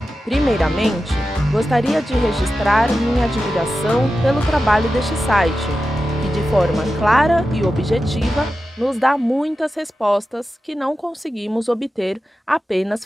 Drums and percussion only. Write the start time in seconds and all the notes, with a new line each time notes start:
0.07 crash
0.34 kick, crash
0.60 kick, crash
0.85 snare, clap, crash
1.11 kick, crash
1.24 snare
1.36 kick, clap, crash
1.63 crash
1.86 snare, clap, crash
2.13 kick, crash
2.39 kick, crash
2.65 crash
2.89 snare, clap, crash
3.15 kick, crash
3.28 snare
3.39 snare, clap
3.66 high tom
3.90 clap, mid tom
4.04 mid tom
4.18 floor tom
4.30 floor tom
4.41 kick, clap, crash
4.69 kick, crash
4.83 crash
4.95 kick, crash
5.08 crash
5.20 kick, crash
5.32 crash
5.45 kick, crash
5.58 crash
5.70 kick, crash
5.83 crash
5.97 kick, crash
6.09 crash
6.22 kick, crash
6.35 crash
6.48 kick, crash
6.60 crash
6.74 snare
6.84 snare
6.99 high tom
7.12 high tom
7.25 high tom
7.38 mid tom
7.51 mid tom
7.63 mid tom
7.76 mid tom
7.89 mid tom
8.02 floor tom
8.14 floor tom
8.21 kick, snare, crash